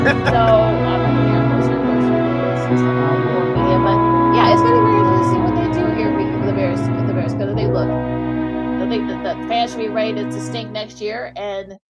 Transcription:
Already playing: grand piano B1 F#2 G#2 C#4 F#4, cello section B2, viola section A#3 F#4, clarinet C#4
0.02 grand piano F#2
0.27 grand piano B1, cello section B2, viola section B3 E4
0.53 grand piano E4
0.78 grand piano B3
1.05 grand piano B2, viola section G#3, clarinet C#4
1.31 grand piano C#3
1.44 viola section A#3
1.58 grand piano B2
1.84 viola section G#3 E4, grand piano B3, clarinet B3
2.12 grand piano E4
2.27 viola section C#4
2.43 grand piano B3
2.70 grand piano B2, viola section B3 D#4, clarinet F#4
2.99 grand piano C#3
3.13 viola section A#3
3.26 grand piano B2
3.55 grand piano B1, viola section G#3 C#4, clarinet E4
3.84 grand piano D#5
3.98 viola section C#4
4.13 grand piano C#4
4.43 grand piano G#2, viola section G#3
4.74 grand piano A#2
4.90 viola section F#3
5.05 grand piano G#2
5.37 grand piano B1, viola section G#3 D#4, clarinet D#4
5.71 grand piano D#4
6.04 grand piano C#4
6.40 grand piano G#2, viola section G#3 E4, clarinet C#4
6.79 grand piano A#2
7.17 grand piano G#2
7.53 grand piano B1, cello section B2, viola section B3 D#4, clarinet D#4
7.61 grand piano B2
7.68 grand piano B3
7.75 grand piano D#4
7.82 grand piano B4
7.89 grand piano D#5

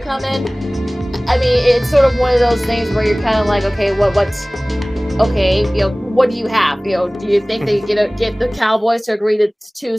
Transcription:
Already playing: string section C3 A3 F4
0.19 upright bass G1, high bongo, shaker
0.31 tine electric piano G3 C4 D4 F4 A4, closed hi-hat, shaker
0.45 finger snap, kick, high bongo, shaker
0.58 tine electric piano G3 C4 D4, closed hi-hat
0.63 tine electric piano F4 A4
0.73 upright bass D2, shaker
0.87 closed hi-hat, high bongo, shaker
1.01 kick, shaker
1.14 closed hi-hat, high bongo, low conga
1.28 upright bass D2, muted trumpet C5, shaker
1.43 closed hi-hat, low conga, shaker
1.54 upright bass C2, string section B2 D3 E4, muted trumpet D5, kick, high bongo, shaker
1.70 closed hi-hat
1.82 high bongo, low conga, shaker
1.96 muted trumpet C5, closed hi-hat, shaker
2.10 kick, shaker
2.23 high bongo
2.37 muted trumpet B4, shaker
2.49 tine electric piano G3 B3 D4 E4 A4, closed hi-hat, high bongo, shaker
2.64 upright bass E2, finger snap, kick, shaker
2.78 closed hi-hat
2.91 upright bass C2, high bongo, low conga, shaker
3.04 tine electric piano G3 B3 D4 E4 A4, closed hi-hat, shaker
3.18 muted trumpet A4, kick, high bongo, shaker
3.33 upright bass E2, closed hi-hat
3.44 upright bass G1, tine electric piano G3 B3 D4 E4 A4, shaker
3.59 closed hi-hat, high bongo, shaker
3.73 muted trumpet G4, string section C5, kick, shaker
3.86 closed hi-hat, high bongo
4.01 low conga, shaker
4.14 upright bass E2, closed hi-hat, shaker
4.28 muted trumpet C5, kick, high bongo, shaker
4.42 closed hi-hat
4.54 upright bass C2, high bongo, shaker
4.68 tine electric piano G3 B3 D4 E4 A4, closed hi-hat, shaker
4.82 finger snap, kick, shaker
4.94 tine electric piano G3 B3 D4 E4 A4, closed hi-hat, high bongo
5.10 upright bass C2, shaker
5.22 tine electric piano G3 B3 D4 E4 B4, closed hi-hat, high bongo, shaker
5.35 tine electric piano G3 B3 D4 E4 A4, kick, shaker
5.50 tine electric piano B2 G3 D4 E4 C5, closed hi-hat, low conga
5.64 cross-stick, high bongo, shaker
5.79 cross-stick, closed hi-hat, low conga, shaker
5.89 string section C3 A3 F4, tine electric piano G3 C4 D4
5.93 tine electric piano F4 A4
6.19 high bongo
6.46 high bongo
6.87 high bongo
7.15 high bongo
7.56 high bongo
7.83 high bongo
8.10 upright bass G1
8.24 high bongo
8.52 high bongo

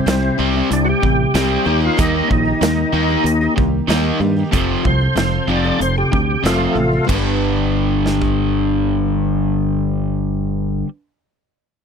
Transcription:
0.06 fingered electric bass C2, twelve-string acoustic guitar C3 G3 C4 E4 G4, overdriven electric guitar C3 G3, tonewheel organ C4, snare, closed hi-hat
0.38 fingered electric bass C2, overdriven electric guitar C3 G3 C4, twelve-string acoustic guitar G3 C4 E4 G4
0.54 twelve-string acoustic guitar C4 E4 G4
0.71 fingered electric bass C2, overdriven electric guitar C3 G3, tonewheel organ D4, closed hi-hat
0.85 twelve-string acoustic guitar C4 E4 G4, tonewheel organ F#4
0.89 tonewheel organ G4
1.02 fingered electric bass A1, overdriven electric guitar C3 G3, kick
1.34 fingered electric bass C2, twelve-string acoustic guitar C3 G3 C4 E4 G4, overdriven electric guitar C3 G3 C4, snare, closed hi-hat
1.65 fingered electric bass D#2, overdriven electric guitar D#3 A#3 D#4, twelve-string acoustic guitar G3 A#3 D#4 G4
1.81 twelve-string acoustic guitar A#3 D#4 G4
1.85 tonewheel organ F4
1.97 fingered electric bass D#2, twelve-string acoustic guitar D#3 G3 A#3 D#4 G4, overdriven electric guitar D#3 A#3 D#4, tonewheel organ D#4, kick, closed hi-hat
2.28 fingered electric bass A#1, overdriven electric guitar D#3 A#3, tonewheel organ D4, kick
2.32 tonewheel organ D#4
2.45 twelve-string acoustic guitar A#3 D#4 G4
2.61 fingered electric bass D#2, overdriven electric guitar D#3 A#3, twelve-string acoustic guitar D#3 G3 A#3 D#4 G4, snare, closed hi-hat
2.92 fingered electric bass D#2, overdriven electric guitar D#3 A#3 D#4, twelve-string acoustic guitar G3 A#3 D#4 G4
3.09 twelve-string acoustic guitar A#3 D#4 G4
3.24 fingered electric bass D#2, overdriven electric guitar D#3 A#3, closed hi-hat
3.41 twelve-string acoustic guitar A#3 D#4 G4
3.57 fingered electric bass C2, overdriven electric guitar D#3 A#3, kick
3.88 fingered electric bass D#2, overdriven electric guitar D#3 A#3 D#4, twelve-string acoustic guitar D#3 G3 A#3 D#4 G4, snare, closed hi-hat
4.20 fingered electric bass G2, overdriven electric guitar D#3 A#3, twelve-string acoustic guitar G3 A#3 D#4 G4
4.37 twelve-string acoustic guitar A#3 D#4 G4
4.52 fingered electric bass F1, overdriven electric guitar F2 C3 F3, twelve-string acoustic guitar F3 C4 F4 A4, kick, closed hi-hat
4.84 fingered electric bass C2, overdriven electric guitar F2 C3, tonewheel organ C5, kick
5.00 twelve-string acoustic guitar C4 F4 A4
5.16 fingered electric bass F1, overdriven electric guitar F2 C3, twelve-string acoustic guitar F3 C4 F4 A4, snare, closed hi-hat
5.48 fingered electric bass F1, overdriven electric guitar F2 C3 F3, twelve-string acoustic guitar F3 C4 F4 A4, tonewheel organ D5
5.64 twelve-string acoustic guitar C4 F4 A4
5.80 fingered electric bass F1, overdriven electric guitar F2 C3, tonewheel organ C5, closed hi-hat
5.96 twelve-string acoustic guitar C4 F4 A4, tonewheel organ G4
6.12 fingered electric bass D2, overdriven electric guitar F2 C3, kick
6.43 fingered electric bass F1, overdriven electric guitar F2 C3 F3, twelve-string acoustic guitar F3 C4 F4 A4, tonewheel organ A3 F4, snare, closed hi-hat
6.59 twelve-string acoustic guitar C4 F4 A4
6.75 fingered electric bass A1, overdriven electric guitar F2 C3, twelve-string acoustic guitar F3 C4 F4 A4
6.92 twelve-string acoustic guitar C4 F4 A4
7.05 twelve-string acoustic guitar G2 D3, overdriven electric guitar G2
7.09 fingered electric bass G1, overdriven electric guitar D3 G3, twelve-string acoustic guitar G3, kick, crash
7.14 twelve-string acoustic guitar B3 D4
7.18 twelve-string acoustic guitar B4
8.06 snare
8.22 kick

